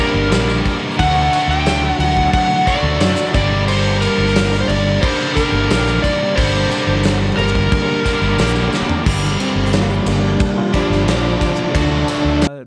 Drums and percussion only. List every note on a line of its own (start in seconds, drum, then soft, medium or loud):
0.32 snare loud
0.32 tambourine loud
0.32 crash medium
0.49 tambourine medium
0.66 kick medium
0.66 crash medium
0.99 kick loud
0.99 tambourine soft
0.99 crash medium
1.33 tambourine medium
1.33 crash medium
1.51 tambourine soft
1.66 snare loud
1.66 tambourine loud
1.66 crash medium
2.00 crash medium
2.17 kick medium
2.17 tambourine soft
2.33 kick loud
2.33 tambourine soft
2.33 crash medium
2.50 tambourine soft
2.67 kick medium
2.67 tambourine medium
2.67 crash medium
3.00 snare loud
3.00 tambourine loud
3.00 crash medium
3.17 tambourine medium
3.34 kick loud
3.34 tambourine medium
3.34 crash medium
3.68 tambourine soft
3.68 crash medium
4.02 tambourine medium
4.02 crash medium
4.20 tambourine soft
4.36 snare loud
4.36 tambourine medium
4.36 crash medium
4.53 snare soft
4.69 crash medium
4.87 tambourine soft
5.03 kick loud
5.03 tambourine soft
5.03 crash loud
5.20 tambourine soft
5.37 kick medium
5.37 tambourine medium
5.37 crash medium
5.70 snare loud
5.70 tambourine loud
5.70 crash medium
5.87 tambourine medium
6.04 kick medium
6.04 tambourine medium
6.04 crash medium
6.37 kick loud
6.37 tambourine soft
6.37 crash medium
6.55 tambourine soft
6.71 tambourine medium
6.71 crash medium
6.88 tambourine soft
7.03 snare loud
7.03 tambourine medium
7.03 crash medium
7.21 tambourine soft
7.39 crash medium
7.55 kick medium
7.55 tambourine soft
7.72 kick loud
7.72 tambourine soft
7.72 crash medium
7.89 tambourine soft
8.05 kick medium
8.05 tambourine medium
8.05 crash medium
8.22 tambourine soft
8.38 snare loud
8.38 tambourine loud
8.38 crash medium
8.56 tambourine medium
8.73 snare medium
8.73 tambourine medium
8.89 floor tom medium
8.89 tambourine soft
9.06 kick loud
9.06 crash loud
9.24 snare soft
9.40 ride medium
9.73 snare loud
9.73 ride loud
10.06 ride loud
10.40 kick loud
10.40 ride loud
10.74 kick medium
10.74 ride medium
10.92 snare soft
11.08 snare loud
11.08 ride loud
11.41 kick medium
11.41 ride medium
11.75 kick loud
11.75 ride loud
12.08 ride medium
12.42 snare loud
12.42 ride loud